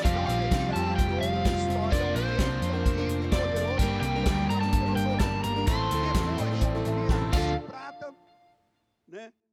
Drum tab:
CC |----------------|----------------|----------------|--------------x-|
HH |x-x-x-x-x-x-x-x-|x-x-x-x-x-x-x-x-|x-x-x-x-x-x-x-x-|x-x-x-x-x-x-----|
SD |----o-------o---|----o-------o---|----o--o----o---|----o-------o---|
T2 |----------------|----------------|----------------|-------------o--|
BD |o---o---o---o---|o---o---o---o---|o---o---o---o---|o---o---o---o-o-|

CC |----------------|
HH |----------------|
SD |----------------|
T2 |----------------|
BD |----------------|